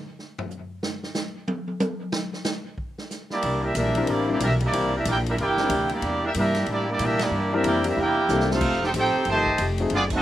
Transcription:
0.19 snare
0.38 floor tom
0.51 hi-hat pedal
0.83 snare
1.03 snare
1.15 snare, hi-hat pedal
1.48 high tom
1.68 high tom
1.80 hi-hat pedal, high tom
2.12 snare
2.33 snare
2.45 snare, hi-hat pedal
2.78 kick
2.98 snare
3.11 snare, hi-hat pedal
3.30 trombone section G3 A#3 D4, trumpet section A#3 E4 G4 D5, snare
3.42 upright bass C2, steel-string acoustic guitar C3 E3 A#3 D4, kick, ride
3.62 trombone section G3 A#3 E4, trumpet section D4 G4 A#4 E5
3.75 upright bass A#1, steel-string acoustic guitar C3 E3 A#3 D4, trombone section G3 A#3 E4, trumpet section D4 G4 A#4 E5, kick, hi-hat pedal, ride
3.95 grand piano G3 C4 D4 E4 A#4, ride
4.07 upright bass A1, steel-string acoustic guitar C3 E3 A#3 D4, trombone section G3 A#3 D4, trumpet section A#3 E4 G4 D5, kick, ride
4.27 grand piano G3 C4 D4 E4 C5, trombone section G3 A#3 D4, trumpet section A#3 E4 G4 D5
4.40 upright bass B1, steel-string acoustic guitar C3 E3 A#3 D4, trombone section G3 A#3 E4, trumpet section D4 G4 A#4 E5, kick, hi-hat pedal, ride
4.60 trombone section G3 A#3 D4, ride
4.65 trumpet section A#3 E4 G4 D5
4.72 upright bass C2, steel-string acoustic guitar C3 E3 A#3 D4, grand piano G3 C4 D4 E4 A#4, kick, ride
4.95 trombone section G3 A#3 E4, trumpet section D4 G4 A#4 E5
5.05 upright bass A#1, steel-string acoustic guitar C3 E3 A#3 D4, trombone section A#3 E4 G4, trumpet section E4 A#4 D5 G5, kick, hi-hat pedal, ride
5.26 trombone section G3 A#3 E4, trumpet section D4 G4 A#4 E5, ride
5.37 upright bass G1, steel-string acoustic guitar C3 E3 A#3 D4, trombone section A#3 E4 G4, trumpet section E4 A#4 D5 G5, kick, ride
5.57 grand piano G3 C4 D4 E4 A#4, snare
5.69 upright bass D2, steel-string acoustic guitar C3 E3 A#3 D4, kick, hi-hat pedal, ride
5.89 trombone section G3 A#3 D4, trumpet section A#3 E4 G4 D5, ride
6.02 upright bass E2, steel-string acoustic guitar C3 E3 A#3 D4, kick, ride
6.24 trombone section G3 A#3 E4, trumpet section D4 G4 A#4 E5
6.34 upright bass G2, steel-string acoustic guitar C3 E3 A#3 D4, trombone section G3 A#3 E4, trumpet section D4 G4 A#4 E5, kick, hi-hat pedal, ride
6.55 snare, ride
6.66 upright bass A2, steel-string acoustic guitar C3 E3 A#3 D4, trombone section G3 A#3 D4, kick, ride
6.71 trumpet section A#3 E4 G4 D5
6.89 trombone section G3 A#3 D4, trumpet section A#3 E4 G4 D5
6.99 upright bass A#2, steel-string acoustic guitar C3 E3 A#3 D4, trombone section G3 A#3 E4, kick, hi-hat pedal, ride
7.04 trumpet section D4 G4 A#4 E5
7.19 trombone section G3 A#3 D4, trumpet section A#3 E4 G4 D5, snare, ride
7.31 upright bass G2, steel-string acoustic guitar C3 E3 A#3 D4
7.52 grand piano G3 C4 D4 E4 A#4, trombone section G3 A#3 E4, trumpet section D4 G4 A#4 E5
7.64 upright bass F2, steel-string acoustic guitar C3 E3 A#3, trombone section A#3 E4 G4, trumpet section E4 A#4 D5 G5, kick, hi-hat pedal, ride
7.68 steel-string acoustic guitar D4
7.84 trombone section G3 A#3 E4, trumpet section D4 E5, ride
7.88 trumpet section G4 A#4
7.96 upright bass E2, steel-string acoustic guitar C3 E3, trombone section A#3 E4 G4, kick
8.01 steel-string acoustic guitar A#3 D4, trumpet section E4 A#4 D5 G5
8.29 upright bass C2, steel-string acoustic guitar C3 E3 A#3, grand piano G3 C4 D4 E4 A4, snare, hi-hat pedal
8.33 steel-string acoustic guitar D4
8.40 snare
8.50 trombone section A3 C4 F4, trumpet section D#4 A4 C5 F5, snare
8.61 upright bass F1, steel-string acoustic guitar F3 A3 D#4, kick, crash
8.65 steel-string acoustic guitar G4
8.72 snare
8.82 trombone section C4 D#4 G4, trumpet section D#4 A4 C5 G5, snare
8.93 upright bass A1, steel-string acoustic guitar F3 A3 D#4 G4, trombone section C4 D#4 G4, kick, hi-hat pedal, ride
8.98 trumpet section D#4 A4 C5 G5
9.15 muted upright bass stroke
9.25 upright bass G1, trombone section C3 D#3 A3, steel-string acoustic guitar F3 A3 D#4, kick, ride
9.29 steel-string acoustic guitar G4, trumpet section G4 C5 D#5 A5
9.46 kick
9.58 upright bass F1, steel-string acoustic guitar F3 A3 D#4 G4, kick, hi-hat pedal, ride
9.78 grand piano A3 C4 D#4 F#4 G#4, ride
9.90 upright bass F#1, steel-string acoustic guitar F#2 D#3, trombone section D4, kick, ride
9.94 steel-string acoustic guitar A3 C4, trumpet section B3 F4 G#4 D5
10.10 trombone section A3 C4 D#4, kick, crash
10.15 trumpet section C4 F#4 A4 D#5

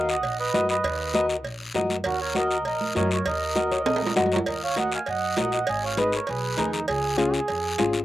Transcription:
Already playing: upright bass D#2, nylon-string guitar F#4 A#4 D#5
0.09 accordion D#5 F#5, short guiro
0.23 upright bass A#1, cowbell, high conga, long guiro
0.40 accordion B4 D#5
0.54 upright bass F#2, nylon-string guitar F#4 A#4 D#5, high conga, low timbale, short guiro
0.69 accordion B4 D#5, short guiro
0.84 upright bass D#2, cowbell, high conga, long guiro
1.14 nylon-string guitar F#4 A#4 D#5, high conga, short guiro
1.29 short guiro
1.44 upright bass A#1, cowbell, high conga, long guiro
1.74 upright bass F#2, nylon-string guitar F#4 A#4 D#5, high conga, low conga, low timbale, short guiro
1.90 high conga, short guiro
2.04 upright bass D#2, accordion F#4 A#4, cowbell, high conga, long guiro
2.21 accordion A#4 C#5
2.35 nylon-string guitar F#4 A#4 D#5, accordion A#4 D#5, high conga, short guiro
2.51 short guiro
2.65 upright bass A#1, accordion A#4 D#5, cowbell, high conga, long guiro
2.81 high conga
2.95 upright bass F#2, nylon-string guitar F#4 A#4 D#5, accordion A#4 C#5, high conga, low timbale, short guiro
3.11 accordion A#4 C#5, short guiro
3.26 upright bass D#2, accordion A#4 D#5, cowbell, high conga, long guiro
3.55 nylon-string guitar F#4 A#4 D#5, high conga, short guiro
3.71 nylon-string guitar C#5, short guiro
3.86 upright bass A#1, nylon-string guitar D#5, cowbell, high conga, high timbale, long guiro
3.96 high timbale
4.02 high conga
4.06 low timbale
4.16 upright bass F#2, nylon-string guitar F#4 A#4 D#5 F#5, high conga, low conga, low timbale, short guiro
4.26 low timbale
4.32 accordion A#4 C#5, short guiro
4.36 low timbale
4.46 upright bass D#2, accordion A#4 D#5, cowbell, long guiro
4.64 accordion C#5 F5
4.76 nylon-string guitar F#4 A#4 D#5, accordion D#5 F#5, cowbell, high conga, short guiro
4.92 accordion F5 G#5, short guiro
5.06 upright bass F#2, accordion D#5 F#5, cowbell, long guiro
5.37 upright bass A#1, nylon-string guitar F#4 A#4 D#5, accordion D#5 F#5, cowbell, high conga, low timbale, short guiro
5.52 accordion D#5 F#5, short guiro
5.67 upright bass G#1, accordion D#5 G#5, cowbell, long guiro
5.85 accordion C#5 F5
5.97 nylon-string guitar D#4 G#4 B4, accordion B4 D#5, cowbell, high conga, short guiro
6.12 accordion A#4 C#5, short guiro
6.27 upright bass B1, accordion G#4 B4, cowbell, long guiro
6.57 upright bass D#2, nylon-string guitar D#4 G#4 A#4, trombone D#4, cowbell, high conga, low conga, short guiro
6.73 low conga, short guiro
6.88 upright bass C#2, trombone G#4, cowbell, long guiro
7.17 nylon-string guitar C#4 F4 G#4, trombone F4, cowbell, high conga, short guiro
7.33 trombone G#4, short guiro
7.48 upright bass F2, cowbell, long guiro
7.78 upright bass G#1, nylon-string guitar C#4 F4 G#4, cowbell, high conga, low timbale, short guiro
7.93 short guiro

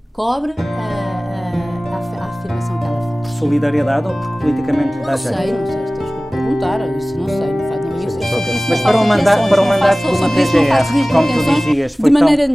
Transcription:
0.57 steel-string acoustic guitar A#2 F3 D4 F4 C5
0.90 steel-string acoustic guitar D4
1.53 steel-string acoustic guitar F3 F4
1.85 steel-string acoustic guitar D4
2.18 steel-string acoustic guitar C5
2.49 steel-string acoustic guitar A#2 F4
2.81 steel-string acoustic guitar D4
3.45 steel-string acoustic guitar F3 F4
3.77 steel-string acoustic guitar D4
4.09 steel-string acoustic guitar C5
4.40 steel-string acoustic guitar C3 G4
4.73 steel-string acoustic guitar D#4
5.36 steel-string acoustic guitar G3 G4
5.69 steel-string acoustic guitar D#4
6.00 steel-string acoustic guitar A4
6.32 steel-string acoustic guitar C3 G4
6.64 steel-string acoustic guitar D#4
7.27 steel-string acoustic guitar G3 G4
7.59 steel-string acoustic guitar D#4
7.91 steel-string acoustic guitar A4
8.22 steel-string acoustic guitar A#2 D4, fiddle G5
8.55 steel-string acoustic guitar F4
8.86 steel-string acoustic guitar C5, fiddle F5
9.17 steel-string acoustic guitar F3 D4, fiddle D5
9.50 steel-string acoustic guitar F4
9.82 steel-string acoustic guitar F4, fiddle C5
10.13 steel-string acoustic guitar A#2 D4
10.47 steel-string acoustic guitar F4
10.79 steel-string acoustic guitar F4, fiddle A#4
11.09 steel-string acoustic guitar F3 D4, fiddle C5
11.42 steel-string acoustic guitar F4

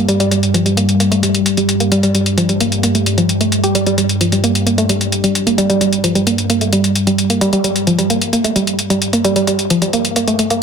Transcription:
Already playing: ambient pad G2 G3
0.08 synth arpeggio sound G3, closed hi-hat
0.20 synth arpeggio sound G3, closed hi-hat
0.31 synth arpeggio sound G3, closed hi-hat
0.43 closed hi-hat
0.54 synth arpeggio sound F3, closed hi-hat
0.66 synth arpeggio sound G3, closed hi-hat
0.77 synth arpeggio sound A#3, closed hi-hat
0.89 closed hi-hat
1.00 synth arpeggio sound A#3, closed hi-hat
1.11 synth arpeggio sound A3, closed hi-hat
1.23 synth arpeggio sound G3, closed hi-hat
1.35 closed hi-hat
1.46 closed hi-hat
1.57 synth arpeggio sound G3, closed hi-hat
1.69 closed hi-hat
1.80 synth arpeggio sound A#3, closed hi-hat
1.92 synth arpeggio sound G3, closed hi-hat
2.03 synth arpeggio sound G3, closed hi-hat
2.15 synth arpeggio sound G3, closed hi-hat
2.26 closed hi-hat
2.38 synth arpeggio sound F3, closed hi-hat
2.49 synth arpeggio sound G3, closed hi-hat
2.60 synth arpeggio sound A#3, closed hi-hat
2.72 closed hi-hat
2.83 synth arpeggio sound A#3, closed hi-hat
2.95 synth arpeggio sound A3, closed hi-hat
3.06 synth arpeggio sound G3, closed hi-hat
3.18 synth arpeggio sound F3, closed hi-hat
3.29 closed hi-hat
3.41 synth arpeggio sound A3, closed hi-hat
3.52 closed hi-hat
3.64 synth arpeggio sound G4, closed hi-hat
3.75 synth arpeggio sound G3, closed hi-hat
3.86 synth arpeggio sound G3, closed hi-hat
3.98 synth arpeggio sound G3, closed hi-hat
4.09 closed hi-hat
4.21 synth arpeggio sound F3, closed hi-hat
4.32 synth arpeggio sound G3, closed hi-hat
4.44 synth arpeggio sound A#3, closed hi-hat
4.55 closed hi-hat
4.66 synth arpeggio sound A#3, closed hi-hat
4.78 synth arpeggio sound A3, closed hi-hat
4.89 synth arpeggio sound G3, closed hi-hat
5.01 closed hi-hat
5.12 closed hi-hat
5.24 synth arpeggio sound G3, closed hi-hat
5.35 closed hi-hat
5.47 synth arpeggio sound A#3, closed hi-hat
5.58 synth arpeggio sound G3, closed hi-hat
5.70 synth arpeggio sound G3, closed hi-hat
5.81 synth arpeggio sound G3, closed hi-hat
5.93 closed hi-hat
6.04 synth arpeggio sound F3, closed hi-hat
6.15 synth arpeggio sound G3, closed hi-hat
6.27 synth arpeggio sound A#3, closed hi-hat
6.38 closed hi-hat
6.50 synth arpeggio sound A#3, closed hi-hat
6.61 synth arpeggio sound A3, closed hi-hat
6.73 synth arpeggio sound G3, closed hi-hat
6.84 closed hi-hat
6.95 closed hi-hat
7.07 synth arpeggio sound G3, closed hi-hat
7.18 closed hi-hat
7.30 synth arpeggio sound A#3, closed hi-hat
7.41 synth arpeggio sound G3, closed hi-hat
7.53 synth arpeggio sound G3, closed hi-hat
7.64 synth arpeggio sound G3, closed hi-hat
7.76 closed hi-hat
7.87 synth arpeggio sound F3, closed hi-hat
7.99 synth arpeggio sound G3, closed hi-hat
8.10 synth arpeggio sound A#3, closed hi-hat
8.22 closed hi-hat
8.33 synth arpeggio sound A#3, closed hi-hat
8.44 synth arpeggio sound A3, closed hi-hat
8.56 synth arpeggio sound G3, closed hi-hat
8.67 closed hi-hat
8.79 closed hi-hat
8.90 synth arpeggio sound G3, closed hi-hat
9.02 closed hi-hat
9.13 synth arpeggio sound A#3, closed hi-hat
9.25 synth arpeggio sound G3, closed hi-hat
9.36 synth arpeggio sound G3, closed hi-hat
9.47 synth arpeggio sound G3, closed hi-hat
9.59 closed hi-hat
9.70 synth arpeggio sound F3, closed hi-hat
9.82 synth arpeggio sound G3, closed hi-hat
9.93 synth arpeggio sound A#3, closed hi-hat
10.05 closed hi-hat
10.16 synth arpeggio sound A#3, closed hi-hat
10.28 synth arpeggio sound A3, closed hi-hat
10.39 synth arpeggio sound A3, closed hi-hat
10.50 synth arpeggio sound A#3, closed hi-hat

